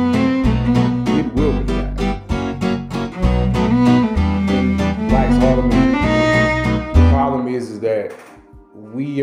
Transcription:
Already playing: upright bass F#2, cello B3
0.13 steel-string acoustic guitar C3 E3 F#3 A3 C4 E4 F#4 A4, cello C4
0.43 upright bass B1, steel-string acoustic guitar B2 F#3 A3 D#4 F#4 B4, cello A3
0.65 cello B3
0.75 steel-string acoustic guitar B2 F#3 A3 D#4 F#4 B4
1.06 steel-string acoustic guitar B2 F#3 A3 D#4 F#4 B4
1.37 upright bass G1, steel-string acoustic guitar G3 B3 E4 G4
1.68 steel-string acoustic guitar G3 B3 E4 G4
1.98 steel-string acoustic guitar G3 B3 E4 G4
2.29 upright bass F#1, steel-string acoustic guitar C#3 E3 F#3 A#3 C#4 E4 F#4 A#4
2.61 steel-string acoustic guitar C#3 E3 F#3 A#3 C#4 E4 F#4 A#4
2.90 steel-string acoustic guitar C#3 E3 F#3 A#3 C#4 E4 A#4
2.95 steel-string acoustic guitar F#4
3.12 cello F#3
3.22 upright bass B1, steel-string acoustic guitar B2 D#3 F#3 B3 D#4 F#4 B4
3.43 cello G3
3.54 steel-string acoustic guitar B2 D#3 F#3 B3 D#4 F#4 B4, cello A3
3.72 cello B3
3.85 steel-string acoustic guitar B2 D#3 F#3 B3 D#4 F#4 B4
4.03 cello A3
4.16 upright bass E2, steel-string acoustic guitar E3 G3 B3 D4 E4 G4 B4, cello G3
4.48 steel-string acoustic guitar E3 G3 B3 D4 E4 G4 B4
4.79 steel-string acoustic guitar E3 G3 B3 D4 E4 G4 B4
4.98 cello A3
5.09 upright bass F#1, steel-string acoustic guitar C3 E3 F#3 A3 C4 E4 F#4 A4
5.29 cello B3
5.40 steel-string acoustic guitar C3 E3 F#3 A3 C4 E4 F#4 A4
5.70 steel-string acoustic guitar C3 E3 F#3 A3 C4 E4 F#4 A4, cello C4
5.93 cello D4
6.01 upright bass B1, steel-string acoustic guitar B2 F#3 A3 D#4 F#4 B4, cello D#4
6.32 steel-string acoustic guitar B2 F#3 A3 D#4 F#4 B4
6.64 steel-string acoustic guitar B2 F#3 A3 D#4 F#4 B4
6.94 upright bass E2, steel-string acoustic guitar E3 G3 B3 D4 E4 G4 B4, cello B3

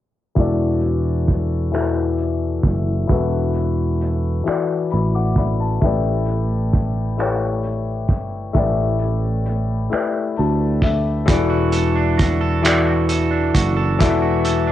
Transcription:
0.35 fretless electric bass E1, grand piano E3 E4 F#4 A4, kick, closed hi-hat
0.40 grand piano D5
0.81 closed hi-hat
1.28 kick, closed hi-hat
1.72 grand piano E3 E4 F#4 A4, finger snap, closed hi-hat
1.76 grand piano E5
2.18 closed hi-hat
2.63 fretless electric bass F#1, kick, closed hi-hat
3.07 fretless electric bass E1, grand piano E3 E4 F#4 A4, kick, closed hi-hat
3.12 grand piano B4
3.54 closed hi-hat
4.01 closed hi-hat
4.44 grand piano E3 E4 F#4 A4, finger snap, muted fretless electric bass stroke, closed hi-hat
4.48 grand piano D5
4.90 fretless electric bass A1, grand piano B5, closed hi-hat
5.15 grand piano F#5 D6
5.36 grand piano D5 E5 B5, kick, closed hi-hat
5.60 grand piano A5
5.81 fretless electric bass A1, grand piano A3 E4 G4 B4, kick, closed hi-hat
5.86 grand piano D5
6.26 closed hi-hat
6.73 kick, closed hi-hat
7.17 grand piano A3 E4 G4 B4, finger snap, closed hi-hat
7.22 grand piano C#5
7.63 closed hi-hat
8.09 fretless electric bass G1, kick, closed hi-hat
8.53 fretless electric bass A1, grand piano A3 E4 G4 B4, kick, closed hi-hat
8.58 grand piano D5
8.99 closed hi-hat
9.46 closed hi-hat
9.90 grand piano A3 E4 G4 B4, finger snap, muted fretless electric bass stroke, closed hi-hat
9.94 grand piano D5
10.36 fretless electric bass D2, grand piano A5, closed hi-hat
10.82 grand piano E5, kick, closed hi-hat
11.26 fretless electric bass E1, grand piano E3 E4 F#4 G#4, clean electric guitar E3, kick, closed hi-hat
11.30 grand piano D5
11.36 grand piano A4
11.50 clean electric guitar F#4
11.72 clean electric guitar A4, closed hi-hat
11.95 clean electric guitar D4
12.18 clean electric guitar F#4, kick, closed hi-hat
12.41 clean electric guitar A4
12.62 grand piano E3 E4 F#4 A4, clean electric guitar E3, finger snap, closed hi-hat
12.67 grand piano D5
12.87 clean electric guitar F#4
13.09 clean electric guitar A4, closed hi-hat
13.31 clean electric guitar D4
13.54 fretless electric bass F#1, clean electric guitar F#4, kick, closed hi-hat
13.77 clean electric guitar A4
13.99 fretless electric bass E1, grand piano E3 E4 F#4 A4, clean electric guitar E3, kick, closed hi-hat
14.03 grand piano D5
14.10 grand piano E5
14.22 clean electric guitar F#4
14.45 clean electric guitar A4, closed hi-hat
14.67 clean electric guitar D4

